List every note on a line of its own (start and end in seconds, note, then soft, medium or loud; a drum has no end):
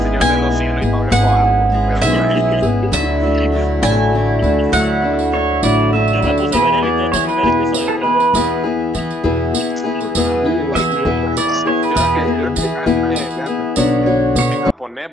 0.00 0.17 G#1 loud
0.00 0.21 G#3 medium
0.00 2.89 G#3 medium
0.00 0.20 B3 medium
0.00 1.10 B3 medium
0.00 0.20 E4 medium
0.00 6.50 E4 medium
0.00 0.19 G#4 medium
0.00 0.24 E5 medium
0.20 0.78 B1 medium
0.20 0.50 G#3 medium
0.20 0.51 B3 medium
0.20 0.51 E4 medium
0.20 0.51 G#4 medium
0.20 1.12 G#5 medium
0.20 tambourine medium
0.51 0.81 G#3 medium
0.51 0.82 B3 soft
0.51 0.82 E4 medium
0.51 0.80 G#4 medium
0.81 1.10 G#1 medium
0.81 1.10 B3 soft
0.81 1.11 E4 medium
0.81 1.12 G#4 medium
0.81 tambourine soft
1.10 1.98 G#1 loud
1.10 1.41 G#3 medium
1.10 1.42 B3 medium
1.10 2.91 C#4 medium
1.10 1.42 E4 medium
1.10 1.40 G#4 medium
1.10 2.05 F#5 medium
1.10 tambourine medium
1.27 tambourine soft
1.42 1.71 B3 soft
1.42 1.73 E4 soft
1.42 1.72 G#4 medium
1.72 2.02 G#3 medium
1.72 2.02 B3 medium
1.72 2.03 E4 medium
1.72 2.03 G#4 medium
2.02 2.59 B1 loud
2.02 2.31 G#3 medium
2.02 2.32 B3 medium
2.02 2.33 E4 medium
2.02 2.33 G#4 medium
2.02 2.66 E5 medium
2.02 tambourine medium
2.32 2.62 G#3 medium
2.32 2.63 B3 medium
2.32 2.62 E4 medium
2.32 2.61 G#4 medium
2.62 2.91 G#1 medium
2.62 2.92 B3 soft
2.62 2.93 E4 medium
2.62 2.92 G#4 soft
2.62 tambourine soft
2.92 3.79 D2 loud
2.92 3.22 D3 medium
2.92 6.50 D3 medium
2.92 3.22 F#3 medium
2.92 3.23 A3 medium
2.92 6.50 A3 medium
2.92 3.22 D4 medium
2.92 3.20 E4 medium
2.92 6.50 F#4 medium
2.92 3.86 E5 medium
2.92 tambourine loud
3.22 3.52 A3 soft
3.22 3.53 D4 medium
3.22 3.52 E4 medium
3.52 3.82 F#3 medium
3.52 3.82 A3 medium
3.52 3.81 D4 medium
3.52 3.80 E4 medium
3.82 4.40 A1 medium
3.82 4.14 D3 medium
3.82 4.11 F#3 medium
3.82 4.13 A3 medium
3.82 4.13 D4 medium
3.82 4.12 E4 medium
3.82 4.73 G#5 medium
3.82 tambourine medium
4.13 4.43 F#3 soft
4.13 4.44 A3 medium
4.13 4.43 D4 medium
4.13 4.41 E4 medium
4.42 4.71 D2 medium
4.42 4.72 A3 soft
4.42 4.72 D4 medium
4.42 4.73 E4 medium
4.42 tambourine soft
4.72 5.59 D2 medium
4.72 5.03 D3 medium
4.72 5.03 F#3 medium
4.72 5.03 A3 medium
4.72 5.03 D4 medium
4.72 5.01 E4 medium
4.72 6.20 F#5 medium
4.72 tambourine medium
5.02 5.32 A3 soft
5.02 5.33 D4 soft
5.02 5.33 E4 medium
5.19 tambourine soft
5.32 5.63 F#3 medium
5.32 5.62 A3 medium
5.32 5.62 D4 medium
5.32 5.62 E4 medium
5.32 5.63 C#5 medium
5.63 6.20 A1 medium
5.63 5.94 D3 medium
5.63 5.92 F#3 medium
5.63 5.93 A3 medium
5.63 5.93 D4 medium
5.63 5.93 E4 medium
5.63 5.93 D5 medium
5.63 tambourine medium
5.93 6.23 F#3 medium
5.93 6.24 A3 medium
5.93 6.24 D4 medium
5.93 6.22 E4 medium
5.93 6.49 E5 medium
6.08 tambourine soft
6.22 6.52 D2 medium
6.22 6.54 A3 medium
6.22 6.54 D4 medium
6.22 6.54 E4 medium
6.22 tambourine soft
6.38 tambourine soft
6.51 6.83 E2 medium
6.51 7.11 E2 medium
6.51 6.84 B2 medium
6.51 13.71 E3 medium
6.51 6.84 E3 medium
6.51 6.84 B3 medium
6.51 13.72 E4 medium
6.51 6.82 E4 medium
6.51 13.71 G#4 medium
6.51 10.10 B4 medium
6.51 6.82 B4 medium
6.51 tambourine medium
6.55 6.81 G#4 medium
6.82 7.12 E3 soft
6.82 7.13 B3 soft
6.82 7.14 E4 soft
6.82 7.13 G#4 medium
6.82 7.11 D5 medium
7.12 7.43 E3 medium
7.12 7.28 E3 medium
7.12 7.43 B3 medium
7.12 7.42 E4 soft
7.12 7.42 G#4 soft
7.12 7.27 C#5 loud
7.12 tambourine medium
7.27 7.90 B4 medium
7.27 tambourine soft
7.43 7.72 E2 medium
7.43 7.75 E2 soft
7.43 7.74 B2 soft
7.43 7.71 E3 medium
7.43 7.72 B3 medium
7.43 7.73 E4 medium
7.43 7.74 G#4 medium
7.72 8.03 E3 soft
7.72 8.04 B3 medium
7.72 8.03 E4 medium
7.72 8.02 G#4 medium
7.72 tambourine medium
7.88 7.93 A4 medium
8.02 8.34 E4 soft
8.02 8.34 G#4 medium
8.02 8.63 B4 medium
8.06 8.33 E3 soft
8.06 8.34 B3 soft
8.20 tambourine soft
8.34 8.91 E2 medium
8.34 8.64 E2 medium
8.34 8.64 B2 medium
8.34 8.64 E3 medium
8.34 8.64 B3 medium
8.34 8.63 E4 medium
8.34 8.62 G#4 medium
8.34 tambourine medium
8.63 8.92 E3 soft
8.63 8.93 B3 soft
8.63 8.94 E4 soft
8.63 8.94 G#4 soft
8.94 9.24 E3 medium
8.94 9.09 E3 medium
8.94 9.24 B3 medium
8.94 9.23 E4 medium
8.94 9.22 G#4 medium
8.94 tambourine medium
9.11 tambourine soft
9.23 9.53 E2 medium
9.23 9.55 E2 medium
9.23 9.55 B2 medium
9.23 9.52 E3 medium
9.23 9.54 B3 medium
9.23 9.54 E4 medium
9.23 9.54 G#4 medium
9.54 9.84 E3 medium
9.54 9.85 B3 medium
9.54 9.84 E4 medium
9.54 9.82 G#4 medium
9.54 tambourine medium
9.84 10.15 E3 soft
9.84 10.16 B3 medium
9.84 10.15 E4 medium
9.84 10.14 G#4 medium
10.01 tambourine soft
10.14 10.72 E2 medium
10.14 10.45 E2 medium
10.14 10.46 B2 medium
10.14 10.46 E3 medium
10.14 10.45 B3 medium
10.14 10.45 E4 medium
10.14 10.43 G#4 loud
10.14 13.72 B4 medium
10.14 tambourine loud
10.45 10.74 E3 soft
10.45 10.74 B3 soft
10.45 10.76 E4 medium
10.45 10.75 G#4 medium
10.75 11.05 E3 medium
10.75 10.89 E3 medium
10.75 11.05 B3 medium
10.75 11.05 E4 soft
10.75 11.04 G#4 medium
10.75 11.37 E5 loud
10.75 tambourine medium
10.91 tambourine soft
11.05 11.34 E2 medium
11.05 11.36 E2 medium
11.05 11.36 B2 medium
11.05 11.35 E3 soft
11.05 11.36 B3 medium
11.05 11.36 E4 medium
11.05 11.35 G#4 medium
11.37 11.66 E3 soft
11.37 11.66 B3 soft
11.37 11.65 E4 medium
11.37 11.64 G#4 medium
11.37 11.67 D5 medium
11.37 tambourine medium
11.65 11.94 E3 soft
11.65 11.95 B3 soft
11.65 11.95 E4 medium
11.65 11.95 G#4 medium
11.65 11.82 C#5 medium
11.83 12.42 B4 medium
11.83 tambourine soft
11.95 12.25 E2 medium
11.95 12.53 E2 medium
11.95 12.26 B2 medium
11.95 12.26 E3 medium
11.95 12.26 B3 medium
11.95 12.25 E4 medium
11.95 12.24 G#4 medium
11.95 tambourine loud
12.25 12.54 E3 soft
12.25 12.56 B3 soft
12.25 12.56 E4 soft
12.25 12.55 G#4 medium
12.55 12.86 E3 medium
12.55 12.70 E3 medium
12.55 12.86 B3 medium
12.55 12.85 E4 medium
12.55 12.85 G#4 medium
12.55 tambourine medium
12.86 13.15 E2 medium
12.86 13.17 E2 medium
12.86 13.17 B2 medium
12.86 13.14 E3 medium
12.86 13.16 B3 medium
12.86 13.16 E4 medium
12.86 13.16 G#4 medium
12.86 tambourine soft
13.16 13.46 E3 medium
13.16 13.47 B3 medium
13.16 13.46 E4 medium
13.16 13.45 G#4 medium
13.16 tambourine medium
13.31 tambourine soft
13.46 13.76 E3 soft
13.46 13.75 B3 medium
13.46 13.77 E4 medium
13.46 13.76 G#4 medium
13.46 tambourine soft
13.75 14.34 B1 medium
13.75 14.06 B2 medium
13.75 14.71 D3 medium
13.75 14.06 F#3 medium
13.75 14.71 B3 medium
13.75 14.06 B3 medium
13.75 14.07 D4 medium
13.75 14.06 F#4 medium
13.75 14.71 C#5 medium
13.75 14.05 C#5 medium
13.75 tambourine medium
14.06 14.34 B3 soft
14.06 14.36 D4 medium
14.06 14.37 F#4 medium
14.06 14.36 C#5 medium
14.35 14.50 B2 medium
14.35 14.65 B3 soft
14.35 14.65 D4 medium
14.35 14.65 F#4 medium
14.35 14.64 C#5 medium
14.35 14.71 C#5 loud
14.35 tambourine medium
14.51 tambourine soft
14.65 14.71 B1 medium
14.65 14.71 B2 soft
14.65 14.71 F#3 medium
14.65 14.71 B3 medium
14.65 14.71 D4 medium
14.65 14.71 F#4 medium
14.65 14.71 C#5 medium